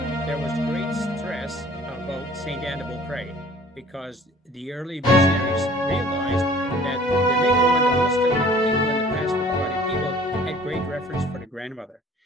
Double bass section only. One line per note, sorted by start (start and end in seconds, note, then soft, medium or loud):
0.00 1.69 D#2 soft
1.73 3.37 D#2 soft
5.07 5.45 F#1 medium
5.48 5.56 F#1 medium
5.89 5.97 F#1 medium
6.30 6.38 F#1 medium
6.70 6.78 F#1 medium
7.10 7.18 F#1 soft
7.51 7.59 F#1 medium
7.92 8.00 F#1 medium
8.32 8.40 F#1 medium
8.72 8.80 F#1 medium
9.12 9.20 F#1 medium
9.52 9.60 F#1 medium
9.93 10.01 F#1 medium
10.34 10.42 F#1 soft
10.74 10.82 F#1 medium
11.14 11.22 F#1 medium